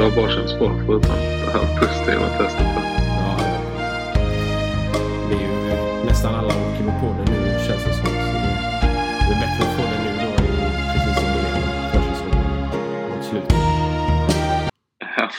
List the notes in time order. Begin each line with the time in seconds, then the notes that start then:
Already playing: A#1 A#2 F3 A#3 D4 F4 A#4 D5
0.24 F3 A#3 D4 F4 A#4
0.64 A#1 A#3 D4 F4
1.03 D#2 D#3 A#3 D#4 F4 A#4 D#5, kick, floor tom, crash
1.41 A#3 D#4 F4
1.62 D#2, floor tom
1.80 D#3 A#3 D#4 E4 F4 A#4 F5, cross-stick
1.88 F4
2.19 A#3 D#4 F4, floor tom
2.58 D#3 G3 A#3 D#4 F4 G#5, kick, floor tom
2.98 A#1, kick
3.36 D#3 A#3 D#4 F4 A4 G5, cross-stick
3.45 A#4
3.75 A#3 D#4 F4 F5
4.15 G#1 G#2 D#3 G#3 C4 D#4 G#4 C5 D#5, kick, floor tom
4.53 G#3 C4 D#4 G#4
4.73 G#1, floor tom
4.93 G#2 D#3 G#3 C4 D#4 G#4 C5 D#5, cross-stick
5.32 G#3 C4 D#4 G#4, floor tom
5.70 G#3 C4 D#4 G#4 D#5, floor tom
6.10 G#1 C5, kick
6.48 G#2 D#3 G#3 C4 D#4 G#4 D#5, cross-stick
6.87 F1 G#3 C4 D#4 G#4 G5
7.26 A#1 A#2 F3 A#3 D4 F4 A#4 D5, kick, floor tom
7.65 A#3 D4 F4
7.85 A#1, floor tom
8.04 A#2 F3 A#3 D4 F4 A#4 F5, cross-stick
8.43 A#3 D4 F4, floor tom
8.82 F3 A#3 D4 F4 A#4 G#5, kick, floor tom
9.21 F1, kick
9.60 A#2 F3 A#3 D4 F4 A#4 G5, cross-stick
9.80 F5
9.98 A#3 D4 F4
10.20 D#5
10.37 C#2 C#3 F3 G#3 C#4 F4 G#4 F5, kick, floor tom
10.76 G#3 C#4 F4
10.97 C#2, floor tom
11.16 C#3 F3 G#3 C#4 F4 A#4, cross-stick
11.55 G#3 C#4 F4, floor tom
11.93 F3 G#3 C#4 F4 G#4, kick, floor tom
12.33 C#2, kick
12.72 C#3 F3 G#3 C#4 F4 A#4
13.11 G#3 C#4 F4
13.50 D#2 D#3 A#3 D#4 F4 A#4 A#5, kick, floor tom, crash
13.89 A#3 D#4 F4 A#4 A#5
14.08 D#2, floor tom
14.27 D#3 A#3 D#4 F4 G4 A#4 G5, snare
14.66 F4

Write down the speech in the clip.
har bara känts bra förutom det här positiva testet. Ja. Ja, precis. Det är ju nästan alla åker väl på det nu känns det som. Så det, det är bättre att få det nu då i, precis i början av försäsongen än mot slutet. Ja,